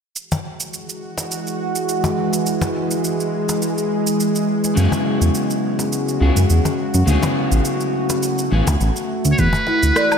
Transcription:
0.15 4.73 E3 medium
0.15 7.04 G#3 medium
0.15 2.44 F#4 medium
0.15 shaker soft
0.32 cajon bass medium
0.32 shaker soft
0.60 shaker medium
0.74 shaker soft
0.89 shaker soft
1.18 cajon slap medium
1.18 shaker medium
1.31 shaker soft
1.47 shaker soft
1.75 shaker medium
1.89 shaker soft
2.04 cajon bass medium
2.04 shaker soft
2.33 cajon slap soft
2.33 shaker medium
2.46 4.75 G#4 medium
2.46 shaker soft
2.61 cajon bass medium
2.61 cajon slap medium
2.61 shaker soft
2.91 shaker medium
3.04 shaker medium
3.20 shaker soft
3.49 cajon slap medium
3.49 shaker medium
3.62 shaker medium
3.78 shaker soft
4.07 shaker medium
4.20 shaker soft
4.36 shaker soft
4.64 cajon slap soft
4.64 shaker medium
4.75 4.87 F#2 loud
4.75 6.17 C#3 medium
4.75 7.06 C#3 medium
4.75 6.18 F#3 medium
4.75 6.18 B3 medium
4.75 6.19 E4 medium
4.75 9.35 F#4 medium
4.75 6.19 G#4 medium
4.75 shaker medium
4.92 cajon bass medium
4.92 shaker soft
5.21 5.30 E2 medium
5.21 shaker medium
5.35 shaker medium
5.50 shaker soft
5.79 cajon slap medium
5.79 shaker medium
5.92 shaker soft
6.08 shaker soft
6.20 6.31 C#2 medium
6.20 6.37 C#3 medium
6.20 6.38 F#3 medium
6.20 6.38 B3 medium
6.20 6.38 E4 soft
6.20 6.38 G#4 medium
6.37 6.45 F#2 medium
6.37 shaker medium
6.50 6.60 E2 medium
6.50 shaker medium
6.65 cajon bass medium
6.65 shaker soft
6.94 7.03 F#2 loud
6.94 cajon slap soft
6.94 shaker medium
7.06 7.17 D2 loud
7.06 8.48 C#3 medium
7.06 8.48 F#3 medium
7.06 9.36 A3 medium
7.06 8.49 B3 medium
7.06 8.49 E4 medium
7.06 shaker medium
7.10 8.50 G#4 medium
7.23 cajon bass medium
7.23 cajon slap medium
7.23 shaker soft
7.52 7.60 A1 medium
7.52 shaker medium
7.65 shaker medium
7.80 shaker soft
8.10 cajon slap medium
8.10 shaker medium
8.23 shaker medium
8.38 shaker soft
8.51 8.62 A1 medium
8.51 8.68 C#3 medium
8.51 8.68 F#3 medium
8.51 8.69 B3 medium
8.51 8.69 E4 medium
8.51 8.69 G#4 medium
8.67 8.76 D2 medium
8.67 cajon bass medium
8.67 shaker medium
8.81 8.91 A1 medium
8.81 shaker soft
8.96 shaker soft
9.25 9.34 D2 medium
9.25 cajon slap soft
9.25 shaker medium
9.32 9.40 C#5 medium
9.38 9.49 E2 medium
9.38 10.18 E3 medium
9.38 10.18 G#3 medium
9.38 10.18 F#4 medium
9.38 10.18 B4 loud
9.38 kick loud
9.38 shaker medium
9.53 cajon bass medium
9.53 shaker soft
9.67 9.95 E4 medium
9.67 cajon slap medium
9.83 9.91 D2 medium
9.83 shaker medium
9.96 10.11 D5 medium
9.96 cross-stick medium
9.96 shaker medium
10.12 low woodblock medium
10.12 shaker soft

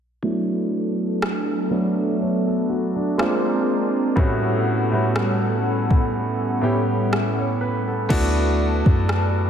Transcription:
0.23 1.63 F#3 loud
0.23 3.16 F#3 medium
0.23 1.63 A3 medium
0.23 1.63 B3 medium
0.23 3.16 B3 medium
0.23 3.15 D4 medium
0.23 1.63 D4 loud
0.23 1.64 E4 loud
0.23 3.16 A4 medium
1.22 cross-stick loud
1.70 3.18 F#3 medium
1.70 3.18 A3 medium
1.70 3.19 B3 medium
1.70 2.20 D4 medium
1.70 2.21 F#4 medium
2.20 2.45 C#5 medium
2.47 2.68 A4 medium
2.69 2.95 F#4 medium
2.96 3.18 D4 medium
3.18 4.11 G#3 medium
3.18 4.16 G#3 medium
3.18 4.11 A#3 medium
3.18 4.16 C4 medium
3.18 4.12 C4 medium
3.18 4.16 D4 medium
3.18 4.12 D4 medium
3.18 4.12 F4 medium
3.18 4.16 A#4 medium
3.18 cross-stick loud
4.16 4.87 A2 loud
4.16 4.88 G3 medium
4.16 8.06 G3 medium
4.16 4.88 B3 medium
4.16 8.06 B3 medium
4.16 4.88 C#4 loud
4.16 8.06 C#4 medium
4.16 4.88 E4 medium
4.16 4.88 F#4 loud
4.16 8.06 A4 medium
4.16 8.06 F#5 medium
4.16 kick loud
4.92 6.53 A2 medium
4.92 6.53 G3 medium
4.92 6.53 B3 medium
4.92 6.54 C#4 medium
4.92 6.54 E4 medium
4.92 6.54 F#4 medium
5.16 cross-stick loud
5.91 kick medium
6.61 8.02 A2 medium
6.61 8.02 G3 medium
6.61 8.02 B3 medium
6.61 8.02 C#4 medium
6.61 8.02 E4 medium
6.61 8.03 G4 medium
7.13 cross-stick loud
7.39 7.60 C#5 medium
7.61 7.86 B4 medium
7.88 8.34 A4 medium
8.09 8.83 D2 loud
8.09 9.49 A3 loud
8.09 9.49 B3 medium
8.09 9.50 D4 loud
8.09 9.50 E4 loud
8.09 9.50 F#4 medium
8.09 9.50 F#4 loud
8.09 9.50 B4 medium
8.09 9.50 D5 medium
8.09 9.50 A5 medium
8.09 kick loud
8.09 crash medium
8.86 9.50 F#2 loud
8.86 kick medium
9.09 cross-stick loud

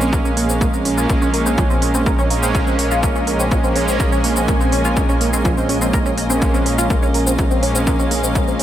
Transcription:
0.00 1.07 A#1 medium
0.00 0.83 G#3 medium
0.00 0.83 A#3 medium
0.00 0.09 C4 medium
0.00 0.83 C#4 medium
0.00 8.63 F4 medium
0.00 8.63 A#4 medium
0.00 8.63 D#5 medium
0.00 2.64 F5 medium
0.00 shaker medium
0.13 0.18 A#4 medium
0.13 kick loud
0.13 shaker soft
0.25 0.30 C#4 loud
0.25 shaker soft
0.37 0.45 A#3 medium
0.37 open hi-hat loud
0.49 0.54 C4 medium
0.49 shaker medium
0.61 0.70 A#3 medium
0.61 kick loud
0.61 shaker medium
0.74 0.85 C4 medium
0.74 shaker soft
0.85 2.28 G#3 medium
0.85 2.28 A#3 medium
0.85 2.28 C#4 medium
0.85 0.94 C#4 medium
0.85 open hi-hat loud
0.98 1.06 F4 loud
0.98 shaker medium
1.09 8.63 A#1 medium
1.09 1.15 A#3 medium
1.09 kick loud
1.09 shaker medium
1.22 1.27 C#4 loud
1.22 shaker soft
1.34 1.42 A#3 medium
1.34 open hi-hat loud
1.46 1.51 C4 medium
1.46 shaker medium
1.58 1.63 F3 loud
1.58 kick loud
1.58 shaker medium
1.70 1.82 C4 medium
1.70 shaker soft
1.82 1.91 C#4 medium
1.82 open hi-hat loud
1.94 2.03 C4 medium
1.94 shaker medium
2.06 2.11 A#4 medium
2.06 kick loud
2.06 shaker soft
2.19 2.24 C#4 loud
2.19 shaker soft
2.30 3.61 G#3 medium
2.30 3.61 A#3 medium
2.30 2.39 A#3 medium
2.30 3.61 C#4 loud
2.30 open hi-hat loud
2.43 2.48 C4 medium
2.43 shaker medium
2.55 2.63 A#3 medium
2.55 kick loud
2.55 shaker medium
2.61 6.51 G#5 medium
2.67 2.78 C4 medium
2.67 shaker soft
2.79 2.87 C#4 medium
2.79 open hi-hat loud
2.91 2.99 F4 loud
2.91 shaker medium
3.03 3.08 A#3 medium
3.03 kick loud
3.03 shaker medium
3.15 3.20 C#4 loud
3.15 shaker soft
3.27 3.36 A#3 medium
3.27 open hi-hat loud
3.40 3.45 C4 medium
3.40 shaker medium
3.51 3.57 F3 loud
3.51 kick loud
3.51 shaker medium
3.64 6.15 G#3 medium
3.64 6.15 A#3 medium
3.64 3.75 C4 medium
3.64 6.15 C#4 medium
3.64 shaker soft
3.76 3.84 C#4 medium
3.76 open hi-hat loud
3.88 3.96 C4 medium
3.88 shaker medium
4.00 4.05 A#4 medium
4.00 kick loud
4.00 shaker medium
4.12 4.17 C#4 loud
4.12 shaker soft
4.24 4.33 A#3 medium
4.24 open hi-hat loud
4.36 4.41 C4 medium
4.36 shaker medium
4.48 4.57 A#3 medium
4.48 kick loud
4.48 shaker medium
4.61 4.72 C4 medium
4.61 shaker soft
4.72 4.81 C#4 medium
4.72 open hi-hat loud
4.85 4.93 F4 loud
4.85 shaker medium
4.97 5.02 A#3 medium
4.97 kick loud
4.97 shaker medium
5.09 5.14 C#4 loud
5.09 shaker soft
5.21 5.29 A#3 medium
5.21 open hi-hat medium
5.33 5.38 C4 medium
5.33 shaker medium
5.45 5.50 F3 loud
5.45 kick loud
5.45 shaker medium
5.57 5.69 C4 medium
5.57 shaker soft
5.69 5.78 C#4 medium
5.69 open hi-hat loud
5.82 5.90 C4 medium
5.82 shaker medium
5.93 5.99 A#4 medium
5.93 kick loud
5.93 shaker medium
6.06 6.11 C#4 loud
6.06 shaker soft
6.18 7.48 G#3 medium
6.18 6.26 A#3 medium
6.18 7.48 A#3 medium
6.18 7.48 C#4 loud
6.18 open hi-hat loud
6.30 6.35 C4 medium
6.30 shaker medium
6.42 6.50 A#3 medium
6.42 kick loud
6.42 shaker medium
6.49 8.63 F5 medium
6.54 6.65 C4 medium
6.54 shaker soft
6.66 6.75 C#4 medium
6.66 open hi-hat loud
6.78 6.86 F4 loud
6.78 shaker medium
6.90 6.95 A#3 medium
6.90 kick loud
6.90 shaker medium
7.03 7.07 C#4 loud
7.03 shaker soft
7.14 7.23 A#3 medium
7.14 open hi-hat loud
7.27 7.32 C4 medium
7.27 shaker medium
7.39 7.44 F3 loud
7.39 kick loud
7.39 shaker medium
7.51 8.57 G#3 medium
7.51 8.57 A#3 medium
7.51 7.62 C4 medium
7.51 8.57 C#4 medium
7.51 shaker soft
7.63 7.71 C#4 medium
7.63 open hi-hat loud
7.75 7.83 C4 medium
7.75 shaker medium
7.87 7.92 A#4 medium
7.87 kick loud
7.87 shaker medium
7.99 8.04 C#4 loud
7.99 shaker soft
8.11 8.20 A#3 medium
8.11 open hi-hat loud
8.24 8.28 C4 medium
8.24 shaker medium
8.35 8.44 A#3 medium
8.35 kick loud
8.35 shaker medium
8.48 8.59 C4 medium
8.48 shaker soft
8.59 8.63 G#3 medium
8.59 8.63 A#3 medium
8.59 8.63 C#4 medium
8.59 open hi-hat loud

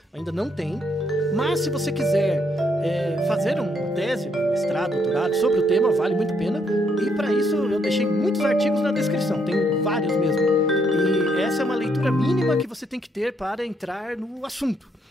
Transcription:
0.18 3.12 G2 soft
0.40 0.71 D3 soft
0.60 0.91 G3 soft
0.81 1.11 D3 soft
0.81 1.08 A#4 soft
1.01 1.31 G4 soft
1.09 1.37 A4 medium
1.19 1.51 D3 soft
1.39 1.70 F4 soft
1.39 1.95 A#4 medium
1.60 1.90 D3 soft
1.79 2.10 G3 soft
1.99 2.30 D3 soft
1.99 2.56 D5 medium
2.19 2.50 G4 soft
2.38 2.69 D3 soft
2.58 2.90 F4 soft
2.58 3.15 E5 medium
2.78 3.09 D3 soft
2.99 3.18 G4 soft
3.18 6.05 F3 soft
3.18 3.75 D5 medium
3.38 3.69 G3 soft
3.56 3.88 F4 soft
3.75 4.07 G3 soft
3.75 4.32 C5 medium
3.96 4.27 G4 soft
4.15 4.47 G3 soft
4.33 4.65 F4 soft
4.33 4.62 D5 medium
4.53 4.85 G3 soft
4.64 4.92 C5 medium
4.73 5.05 F4 soft
4.91 5.23 G3 soft
4.91 5.00 A4 medium
5.00 5.07 A4 soft
5.07 5.43 G4 soft
5.07 5.16 A4 soft
5.16 5.24 A4 soft
5.24 5.32 A4 soft
5.32 5.63 G3 soft
5.32 5.40 A4 soft
5.40 5.48 A4 soft
5.48 5.81 F4 soft
5.48 5.54 A4 soft
5.54 5.63 A4 soft
5.63 5.71 A4 soft
5.71 6.01 G3 soft
5.71 5.75 A4 soft
5.91 6.09 G4 soft
6.10 8.93 F3 soft
6.29 6.59 G#3 soft
6.47 6.78 D#4 soft
6.67 6.99 G#3 soft
6.67 6.95 G#4 medium
6.88 7.18 D#4 soft
6.97 7.24 G4 medium
7.07 7.37 G#3 soft
7.26 7.56 D#4 soft
7.26 7.80 G#4 medium
7.46 7.75 G#3 soft
7.65 7.94 D#4 soft
7.84 8.14 G#3 soft
7.84 8.38 C5 medium
8.03 8.33 D#4 soft
8.21 8.51 G#3 soft
8.40 8.71 D#4 soft
8.40 8.94 D5 medium
8.60 8.89 G#3 soft
8.78 8.96 D#4 soft
8.95 11.80 D#3 medium
8.95 9.51 C5 medium
9.15 9.45 G3 soft
9.35 9.65 D#4 soft
9.52 9.84 G3 soft
9.52 10.08 A#4 medium
9.72 10.03 D#4 soft
9.91 10.22 G3 soft
10.09 10.41 D#4 soft
10.09 10.38 C5 medium
10.30 10.61 G3 soft
10.38 10.66 A#4 medium
10.48 10.80 D#4 soft
10.69 11.00 G3 soft
10.69 10.77 G4 medium
10.77 10.84 G4 medium
10.84 10.92 G4 medium
10.89 11.19 D#4 soft
10.89 10.99 G4 medium
10.99 11.06 G4 medium
11.06 11.38 G3 soft
11.06 11.14 G4 medium
11.14 11.21 G4 medium
11.21 11.28 G4 medium
11.27 11.57 D#4 medium
11.27 11.36 G4 medium
11.36 11.44 G4 medium
11.44 11.77 G3 soft
11.44 11.52 G4 medium
11.65 11.85 D#4 soft
11.84 12.64 C3 medium
12.03 12.34 C4 medium
12.23 12.54 G3 soft
12.42 12.64 C4 soft
12.42 12.64 A#4 medium

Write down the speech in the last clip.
Ainda não tem. Mas se você quiser é, fazer uma tese, uma mestrado, doutorado sobre o tema, vale muito a pena. E para isso eu deixei muitos artigos na descrição, tem vários mesmo. E essa é uma leitura mínima que você tem que ter para entrar no assunto.